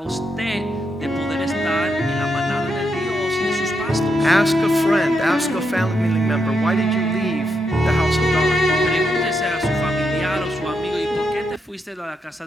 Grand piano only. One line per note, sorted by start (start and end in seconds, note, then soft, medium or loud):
0.05 1.95 F#1 medium
0.05 1.95 F#2 medium
0.54 1.31 G#3 medium
1.03 1.80 F4 medium
1.53 2.29 G#3 medium
2.00 2.75 C#3 medium
2.47 3.21 G#3 soft
2.94 3.69 F4 medium
3.40 3.87 G#3 medium
3.89 5.73 D2 medium
4.36 5.11 F#3 soft
4.83 5.58 F#4 medium
5.30 6.04 F#3 medium
5.76 6.51 A2 medium
6.25 7.01 F#3 medium
6.72 7.52 F#4 medium
7.21 7.72 F#3 medium
7.72 9.59 D#1 medium
7.72 9.59 D#2 medium
8.21 8.96 A#3 medium
8.69 9.44 D#4 medium
9.15 9.63 A#3 medium
9.63 11.56 C#2 medium
10.12 10.90 A#3 soft
10.61 11.41 D#4 soft
11.10 11.56 A#3 soft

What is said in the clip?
usted de poder estar en la manada de Dios y en sus pastos. Ask a friend, ask a family member, why did you leave the house of God? Pregúntese a su familiar o su amigo, ¿y por qué te fuiste de la casa